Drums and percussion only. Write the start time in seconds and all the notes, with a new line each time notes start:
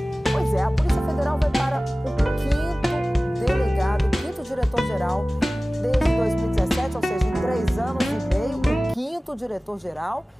0.12 closed hi-hat
0.25 snare
0.45 closed hi-hat
0.57 closed hi-hat
0.77 kick, closed hi-hat
0.89 kick, closed hi-hat
1.09 closed hi-hat
1.21 closed hi-hat
1.42 kick, closed hi-hat
1.54 snare
1.74 closed hi-hat
1.86 closed hi-hat
2.06 closed hi-hat
2.18 kick, closed hi-hat
2.39 closed hi-hat
2.51 kick, closed hi-hat
2.70 closed hi-hat
2.84 snare
3.03 closed hi-hat
3.15 kick, closed hi-hat
3.35 closed hi-hat
3.47 kick, closed hi-hat
3.68 closed hi-hat
3.80 closed hi-hat
4.00 kick, closed hi-hat
4.13 snare
4.32 closed hi-hat
4.44 closed hi-hat
4.63 kick, closed hi-hat
4.76 closed hi-hat
4.97 closed hi-hat
5.09 closed hi-hat
5.28 closed hi-hat
5.42 snare
5.61 closed hi-hat
5.73 closed hi-hat
5.93 kick, closed hi-hat
6.05 kick, closed hi-hat
6.26 closed hi-hat
6.38 closed hi-hat
6.58 kick, closed hi-hat
6.71 snare
6.90 closed hi-hat
7.02 closed hi-hat
7.21 kick, closed hi-hat
7.35 closed hi-hat
7.55 closed hi-hat
7.67 kick, closed hi-hat
7.87 closed hi-hat
8.00 snare
8.19 closed hi-hat
8.31 kick, closed hi-hat
8.52 closed hi-hat
8.64 kick, closed hi-hat
8.84 closed hi-hat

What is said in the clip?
Pois é, a Polícia Federal vai para o quinto delegado, o quinto diretor-geral desde 2017, ou seja, em três anos e meio, o quinto diretor-geral.